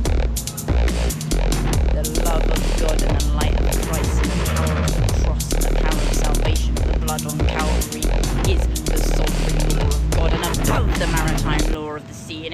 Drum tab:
HH |x--xx---x-xxx-o-|x--xx---x-xxx-o-|x--xx-o-x-xxx-o-|x--xx---x-xxx-o-|
SH |---x-x----x-----|---x-x--x-------|---x-x----x-----|---x-x--x-------|
SD |--------o-------|--------o-------|--------o-------|--------o-------|
T1 |----------------|----------------|------------oo--|----------------|
T2 |----------------|----------------|---------------o|----------------|
BD |o-----o---------|o------------o--|o-----o---------|o------------o--|

HH |x--xx---x-xxx-o-|x--xx---x-xxx-o-|x--xx---x-xxx-o-|
SH |---x-x----x-----|---x-x--x-------|---x-x----x-----|
SD |--------o-------|--------o-------|--------o-------|
T1 |----------------|----------------|----------------|
T2 |----------------|----------------|----------------|
BD |o-----o---------|o------------o--|o-----o---------|